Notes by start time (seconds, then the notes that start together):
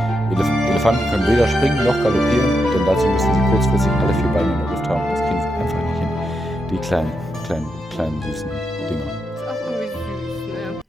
Already playing: A1 A2 D3 F4 D5
0.08 A3 F4 G5
0.36 D2 D3 D4 D5 F5 D6
0.64 B3 F4
0.92 F4 F5 F6
1.21 D2 G4 B4 D5 G5 G6
1.50 F4
1.78 B3 F4 F5 F6
2.06 D2 D3 D4 B4 D5 D6
2.36 B3 E4
2.64 B3 E4 G#4 B4 B5
2.92 C2 C3 A3 A4 E5 A5
3.22 G3 C4 E4 G4 G5
3.51 E4 A4
3.79 D2 D3 F3 F4 D5 F5 F6
4.09 B3 F4
4.37 E3 E4 F4 E5 E6
4.67 D2 D3 D4 B4 D5 F5 D6
4.96 A3 F4 A4 A5
5.25 B3 F4
5.55 E1 E2 E3 G#3 G#4 E5 G#5
5.85 E4
6.15 E4 B4
6.45 B1 B2 E4 E5
6.74 E4 B4 C5
7.04 E4 D5
7.16 A2
7.21 C4
7.25 E4
7.30 A4
7.34 A1 A2 D5 D6, triangle
7.63 C5 C6
7.93 E3 E4 A4 C5
8.03 G#2
8.08 D4
8.12 E4
8.17 B4
8.22 G#1 G#2 B4 G#5 G#6
8.50 E5 E6
8.79 E3 D4 B4
8.90 A2
8.94 C4
8.98 E4
9.03 C5
9.08 A1 A2 C5 E5 E6
9.37 D5 D6
9.65 E3 C4 A4 C5
9.93 E1 E2 E4 C5 C6
10.51 E3 C4 A4 C5
10.63 F3
10.67 C4
10.72 A4
10.76 C5